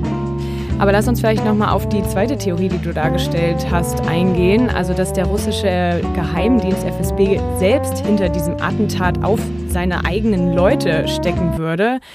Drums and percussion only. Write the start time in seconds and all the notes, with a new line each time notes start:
0.04 snare, hi-hat pedal, ride, low conga, maracas
0.26 maracas
0.38 low conga, maracas
0.58 snare, ride, maracas
0.70 kick, ride, maracas
0.92 high conga, maracas
1.04 kick, maracas
1.25 ride, maracas
1.36 snare, hi-hat pedal, ride, maracas
1.59 snare, maracas
1.70 kick, low conga, maracas
1.92 ride, maracas
2.02 kick, ride, maracas
2.26 maracas
2.37 maracas
2.57 ride, high conga, maracas
2.70 snare, hi-hat pedal, ride, maracas
2.91 maracas
3.03 kick, low conga, maracas
3.24 snare, ride, maracas
3.36 ride, maracas
3.57 high conga, maracas
3.70 kick, maracas
3.91 snare, ride, maracas
4.03 snare, hi-hat pedal, ride, maracas
4.24 snare, maracas
4.36 kick, low conga, maracas
4.57 ride, maracas
4.69 kick, ride, maracas
4.91 snare, maracas
5.02 maracas
5.24 kick, ride, high conga, maracas
5.35 snare, hi-hat pedal, ride, maracas
5.58 maracas
5.71 low conga, maracas
5.91 snare, ride, maracas
6.03 kick, ride, maracas
6.24 high conga, maracas
6.36 kick, maracas
6.58 ride, maracas
6.70 snare, hi-hat pedal, ride, maracas
6.92 maracas
7.02 kick, low conga, maracas
7.25 ride, maracas
7.36 kick, ride, maracas
7.58 snare, maracas
7.70 maracas
7.91 ride, high conga, maracas
8.03 snare, hi-hat pedal, ride, maracas
8.24 kick, maracas
8.38 low conga, maracas
8.58 snare, ride, maracas
8.70 ride, maracas
8.92 high conga, maracas
9.04 kick, high conga, maracas
9.26 snare, ride, maracas
9.37 snare, hi-hat pedal, ride, maracas
9.59 maracas
9.70 kick, low conga, maracas
9.92 ride, high conga, maracas
10.03 kick, ride, high conga, maracas
10.25 maracas
10.37 maracas
10.58 kick, ride, high conga, maracas
10.70 maracas
10.92 maracas
11.04 low conga, maracas
11.25 snare, maracas
11.37 kick, ride, maracas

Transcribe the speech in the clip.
Aber lass uns vielleicht nochmal auf die zweite Theorie, die du dargestellt hast, eingehen. Also, dass der russische Geheimdienst FSB selbst hinter diesem Attentat auf seine eigenen Leute stecken würde.